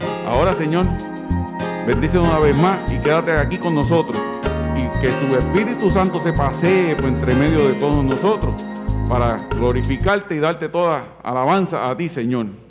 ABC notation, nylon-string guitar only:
X:1
M:4/4
L:1/8
Q:"Swing 16ths" 1/4=95
K:Fm
V:1 name="Nylon-string guitar"
[F,EGA]4- [F,EGA] [F,EGA]2 [F,EGA] | [B,FAe]4- [B,FAe] [B,FAd] [E,DFGe]2 | [E,DFGc]4- [E,DFGc] [E,DFGc]2 [E,DFGc] | [A,FBe]4- [A,FBe] z3 |]